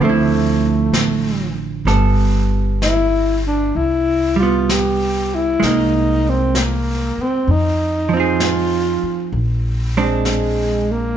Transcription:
0.00 0.88 D2 medium
0.00 1.85 D3 soft
0.00 1.86 F3 soft
0.00 1.54 A3 medium
0.00 brush sweep soft
0.05 1.87 C4 soft
0.09 1.91 E4 medium
0.92 1.82 A1 medium
0.92 brush sweep soft
0.92 snare soft
0.92 hi-hat pedal soft
1.85 3.70 G1 medium
1.85 3.75 G3 soft
1.85 3.75 B3 soft
1.85 3.76 A4 soft
1.85 brush sweep soft
1.85 snare soft
2.82 3.42 E4 medium
2.82 brush sweep soft
2.82 snare soft
2.82 hi-hat pedal soft
3.47 3.78 D4 medium
3.75 5.58 C2 medium
3.75 4.39 E4 medium
3.75 brush sweep soft
4.36 5.59 G3 soft
4.36 4.73 F4 medium
4.43 5.64 B3 soft
4.69 5.36 G4 medium
4.69 brush sweep soft
4.69 snare soft
4.69 hi-hat pedal soft
5.35 5.66 E4 medium
5.60 7.14 C2 medium
5.60 7.47 G#3 soft
5.60 brush sweep soft
5.60 snare soft
5.65 7.50 A#3 soft
5.65 6.31 D#4 medium
6.29 6.60 C4 medium
6.55 7.24 A#3 medium
6.55 brush sweep soft
6.55 snare soft
6.55 hi-hat pedal soft
7.17 muted upright bass stroke soft
7.22 7.53 C4 medium
7.47 8.99 F2 medium
7.47 8.17 D#4 medium
7.47 brush sweep soft
8.09 9.32 F3 soft
8.13 9.34 C4 soft
8.13 9.36 D#4 soft
8.13 9.35 F4 medium
8.20 9.37 G#4 soft
8.40 brush sweep soft
8.40 snare soft
8.40 hi-hat pedal soft
9.03 muted upright bass stroke soft
9.32 11.14 A#1 medium
9.32 brush sweep soft
9.97 11.16 G#3 soft
9.97 10.93 G#3 medium
9.97 11.16 C4 soft
9.97 11.16 D4 soft
10.25 brush sweep soft
10.25 snare soft
10.25 hi-hat pedal soft
10.92 11.16 A#3 medium

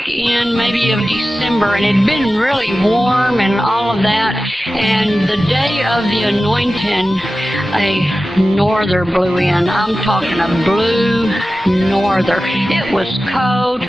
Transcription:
0.27 0.39 G5 medium
0.40 0.56 F5 medium
0.54 0.67 C3 medium
0.54 0.68 G3 medium
0.54 0.98 D#5 medium
0.68 muted distorted electric guitar stroke soft
0.83 1.05 C3 medium
0.83 1.05 G3 medium
0.98 1.12 C5 medium
1.11 1.66 D#3 medium
1.11 1.67 A#3 medium
1.11 1.67 D#4 medium
1.11 1.41 D#5 medium
1.38 1.66 A#4 medium
1.66 1.81 F3 medium
1.66 1.81 C4 loud
1.66 2.09 C5 medium
1.82 2.04 C3 medium
1.82 2.04 G3 medium
2.11 2.24 D#3 medium
2.11 2.24 A#3 medium
2.11 2.24 C5 medium
2.24 2.53 A#4 medium
2.24 muted distorted electric guitar stroke soft
2.53 3.63 C5 medium
2.53 muted distorted electric guitar stroke soft
2.68 2.95 F3 medium
2.68 2.95 C4 medium
2.68 2.96 F4 medium
2.96 3.09 C3 soft
2.96 3.10 G3 medium
3.10 3.37 C3 medium
3.10 3.37 G3 medium
3.10 3.38 C4 medium
3.39 3.51 C3 medium
3.39 3.52 G3 medium
3.52 3.66 C3 medium
3.52 3.66 G3 medium
3.67 3.94 A#3 medium
3.67 3.94 F4 medium
3.67 3.95 A#4 loud
3.96 4.10 C3 medium
3.96 4.10 G3 medium
4.10 4.23 F#3 medium
4.10 4.24 C#4 medium
4.25 4.47 C3 soft
4.25 4.47 G3 medium
4.67 4.80 F3 medium
4.67 4.81 C4 medium
4.82 5.04 C3 medium
4.82 5.04 G3 medium
4.82 4.94 G5 medium
4.95 5.09 F5 medium
5.08 5.22 G2 medium
5.08 5.23 D3 medium
5.08 5.48 D5 medium
5.24 muted distorted electric guitar stroke soft
5.38 5.61 G2 medium
5.38 5.61 D3 medium
5.49 5.62 C5 medium
5.62 5.94 D#5 medium
5.66 6.22 A#2 medium
5.66 6.23 F3 medium
5.66 6.23 A#3 medium
5.91 6.22 A#4 medium
6.20 6.62 C5 medium
6.24 6.37 C3 medium
6.24 6.38 G3 loud
6.39 6.61 G2 medium
6.39 6.61 D3 medium
6.63 6.79 C5 medium
6.68 6.80 A#2 medium
6.68 6.81 F3 loud
6.78 7.05 A#4 medium
6.78 muted distorted electric guitar stroke medium
7.05 8.17 C5 medium
7.11 muted distorted electric guitar stroke soft
7.24 7.51 C3 medium
7.24 7.52 G3 medium
7.24 7.52 C4 medium
7.53 7.66 G2 medium
7.53 7.66 D3 medium
7.67 7.94 G2 medium
7.67 7.94 D3 medium
7.67 7.95 G3 loud
7.96 8.10 G2 medium
7.96 8.10 D3 medium
8.11 8.24 G2 medium
8.11 8.24 D3 medium
8.24 8.51 F3 medium
8.24 8.52 C4 medium
8.24 8.52 F4 medium
8.54 8.67 G2 medium
8.54 8.67 D3 medium
8.68 8.80 C#3 medium
8.68 8.81 G#3 medium
8.82 9.04 G2 medium
8.82 9.04 D3 medium
9.25 9.37 C3 medium
9.25 9.37 G3 medium
9.37 9.61 G2 medium
9.37 9.61 D3 medium
9.37 9.51 G5 medium
9.51 9.66 F5 medium
9.66 9.79 C3 medium
9.66 9.80 G3 medium
9.66 10.06 D#5 medium
9.80 muted distorted electric guitar stroke soft
9.94 10.17 C3 medium
9.94 10.18 G3 medium
10.09 10.23 C5 medium
10.23 10.79 D#3 medium
10.23 10.80 A#3 medium
10.23 10.80 D#4 medium
10.23 10.53 D#5 loud
10.52 10.81 A#4 medium
10.79 10.94 F3 medium
10.79 10.94 C4 loud
10.79 11.22 C5 medium
10.94 11.17 C3 medium
10.94 11.17 G3 medium
11.23 11.36 D#3 medium
11.23 11.37 A#3 medium
11.23 11.36 C5 medium
11.38 11.68 A#4 medium
11.38 muted distorted electric guitar stroke medium
11.66 12.39 C5 medium
11.66 muted distorted electric guitar stroke soft
11.81 12.08 F3 medium
11.81 12.09 C4 medium
11.81 12.09 F4 medium
12.11 12.22 C3 medium
12.11 12.23 G3 medium
12.23 12.51 C3 medium
12.23 12.51 G3 medium
12.23 12.52 C4 medium
12.39 12.76 B4 medium
12.53 12.65 C3 soft
12.53 12.66 G3 medium
12.66 12.80 C3 medium
12.66 12.80 G3 medium
12.81 13.08 A#3 medium
12.81 13.09 F4 medium
12.81 13.09 A#4 medium
13.10 13.24 C3 medium
13.10 13.24 G3 medium
13.25 13.37 F#3 medium
13.25 13.38 C#4 medium
13.39 13.61 C3 medium
13.39 13.61 G3 medium
13.81 13.87 F3 medium
13.81 13.87 C4 medium

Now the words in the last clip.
in maybe of December and it had been really warm and all of that. And the day of the anointing, a norther blew in. I'm talking a blue norther. It was cold,